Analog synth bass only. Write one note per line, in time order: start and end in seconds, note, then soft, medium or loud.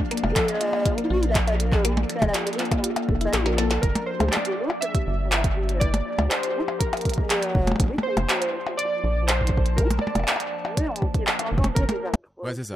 0.24 0.33 F1 medium
1.10 2.05 A#1 medium
2.22 2.32 F1 loud
3.09 3.28 F1 medium
3.33 3.79 A#1 medium
3.83 3.93 G1 loud
4.20 4.30 D2 medium
5.07 6.02 G1 medium
6.19 6.28 D2 loud
7.55 7.74 F1 loud
7.80 7.89 A#1 loud
8.17 8.27 F1 loud
9.04 9.98 A#1 medium
10.15 10.25 F1 loud
11.52 11.71 F1 medium
11.76 11.86 G1 loud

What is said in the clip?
Et euh, oui, oui, il a fallu montrer à la mairie qu'on n'était pas des, des rigolos, comme ils nous ont appelés euh, avec humour. Mais euh, oui, ça a été, euh, ça a été, ça a été long. Ouais, oui, on s'y est pris en janvier déjà. Pour, Ouais, c'est ça.